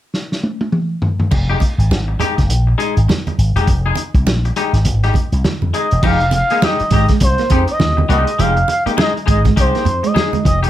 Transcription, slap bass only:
1.31 F1
1.78 G#1
1.91 G#1
2.38 F1
2.50 A#1
2.97 G#1
3.38 G#1
3.56 E1
3.67 F1
4.14 C2
4.26 A#1
4.73 G#1
4.85 G#1
5.32 C2
5.62 F2
5.92 E1
6.03 F1
6.80 muted slap bass stroke
6.91 G#1
7.21 C2
7.50 F2
7.80 D#2
8.09 C2
8.39 F1
8.86 muted slap bass stroke
9.27 G#1
9.57 C2
9.86 F2
10.45 F1
10.63 E1

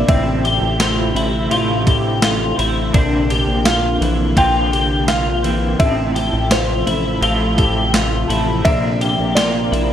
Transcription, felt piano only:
0.09 E5
3.65 F5
4.38 G5
5.08 F5
5.80 E5
6.52 C5
8.65 E5
9.35 D5

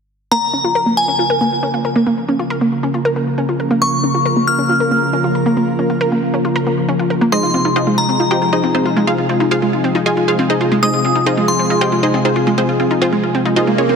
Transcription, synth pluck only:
7.32 D#4 G#4 C5 D#5
7.43 F4
7.54 F4
7.65 F4
7.76 D#4 G#4 C5 D#5
7.87 F4
7.98 F4
8.20 F4
8.31 G4 C5 D#5 G5
8.42 F4
8.53 D#4 G#4 C5 D#5
8.64 F4
8.75 C4 F4 G#4 C5
8.86 F4
8.97 F4
9.07 F4 G#4 C5 F5
9.18 F4
9.29 F4
9.40 F4
9.51 F4 G#4 C5 F5
9.62 F4
9.73 F4
9.95 F4
10.06 G#4 D#5 F5 G#5
10.17 F4
10.28 F4 G#4 C5 F5
10.39 F4
10.50 D#4 G#4 C5 D#5
10.61 F4
10.72 F4
10.83 D#4 G#4 C5 D#5
10.94 F4
11.05 F4
11.15 F4
11.26 D#4 G#4 C5 D#5
11.37 F4
11.48 F4
11.70 F4
11.81 G4 C5 D#5 G5
11.92 F4
12.03 D#4 G#4 C5 D#5
12.14 F4
12.25 C4 F4 G#4 C5
12.36 F4
12.47 F4
12.58 C4 F4 G#4 C5
12.69 F4
12.80 F4
12.91 F4
13.02 C4 F4 G#4 C5
13.13 F4
13.23 F4
13.46 F4
13.56 D#4 G#4 C5 D#5
13.67 F4
13.78 C#4 F4 G#4 C#5
13.89 F4

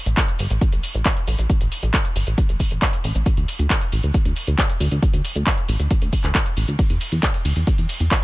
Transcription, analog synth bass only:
0.06 A1
0.39 G1
0.50 A1
0.72 A1
0.94 A1
1.28 A1
1.39 A1
1.61 A1
1.83 A1
2.16 G1
2.27 A1
2.49 A1
2.71 A1
3.04 A1
3.15 A1
3.37 D2
3.59 D2
3.92 A1
4.03 D2
4.25 D2
4.47 D2
4.80 D2
4.91 D2
5.13 D2
5.36 D2
5.69 A1
5.80 D2
6.02 D2
6.24 D2
6.57 A1
6.68 D2
6.90 E2
7.12 E2
7.45 D2
7.56 E2
7.78 E2
8.00 E2

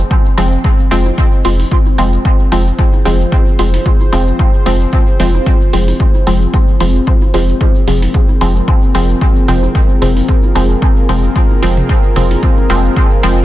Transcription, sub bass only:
0.38 F1
0.91 F1
1.45 F1
1.98 F1
2.52 F1
3.05 F1
3.59 F1
4.13 F1
4.66 F1
5.20 F1
5.73 F1
6.27 F1
6.80 F1
7.34 F1
7.88 F1
8.41 F1
8.95 F1
9.48 F1
10.02 F1
10.55 F1
11.09 F1
11.63 F1
12.16 F1
12.70 F1
13.23 F1

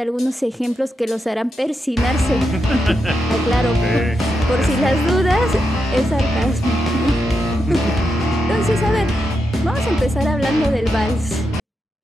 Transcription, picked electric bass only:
1.97 D1
2.19 C2
2.42 D1
2.63 D1
2.86 D1
3.08 D#1
3.53 A#1
3.98 D1
4.20 D1
4.42 D#1
4.64 G1
4.86 D1
5.09 D1
5.31 D#1
5.53 D1
5.77 C2
5.99 D1
6.19 D1
6.42 D1
6.64 D#1
7.09 A#1
7.51 D1
7.75 D1
7.98 D#1
8.19 D#1
8.64 A#1
9.09 D1
9.31 D1
9.54 D1
9.75 D1
9.98 D1
10.42 A1
10.65 F1
10.87 D1
11.08 D1
11.31 D1
11.53 E1

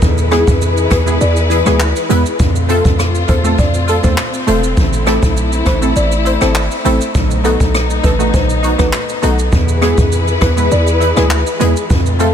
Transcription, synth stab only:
0.31 G#3 B3 E4 G#4
0.90 E4 G#4
1.06 G#3 B3 E4 G#4
1.50 E4 G#4
1.65 G#3 B3 E4 G#4
2.09 G#3 B3 E4 B4
2.69 A3 C4 F4 A4
3.28 F4 A4
3.44 A3 C4 F4 A4
3.87 F4 A4
4.03 A3 C4 F4 A4
4.47 A3 C4 F4 C5
5.06 A3 C4 E4 A4
5.66 E4 B4
5.81 A3 C4 E4 A4
6.25 E4 C5
6.41 A3 C4 E4 A4
6.84 A3 C4 E4 A4
7.44 A3 B3 D#4 F#4
8.03 D#4 A4
8.19 A3 B3 D#4 F#4
8.63 D#4 F#4
8.78 A3 B3 D#4 F#4
9.22 A3 B3 D#4 F#4
9.81 G#3 B3 E4 G#4
10.41 E4 B4
10.56 G#3 B3 E4 B4
11.00 E4 B4
11.16 G#3 B3 E4 G#4
11.59 G#3 B3 E4 G#4
12.19 A3 C4 F4 A4

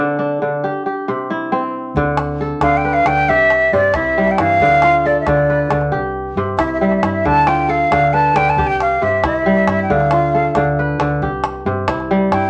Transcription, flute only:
2.62 F5
2.77 G5
2.93 F5
3.07 G5
3.29 E5
3.73 D5
3.95 E5
4.31 G5
4.40 F5
5.06 D5
5.20 E5
5.28 D5
6.58 E5
6.65 E5
6.73 E5
6.81 E5
6.88 E5
6.97 E5
7.05 E5
7.12 E5
7.26 A5
7.47 G5
7.70 F5
8.13 A5
8.36 G5
8.50 A5
8.67 G5
8.82 F5
9.03 E5
9.27 E5
9.83 G5
9.92 F5
12.32 G5

